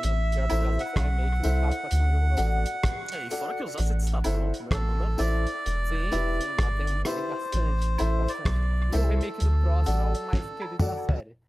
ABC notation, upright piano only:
X:1
M:4/4
L:1/8
Q:"Swing 16ths" 1/4=64
K:Ador
V:1 name="Upright piano"
z [EAce] z [EAce] z [FAdf] z [FAdf] | z [EAce] z [EAce] z [EGBe] z [EGBe] | z [EAce] z [EAce] z [FAdf] z [FAdf] |]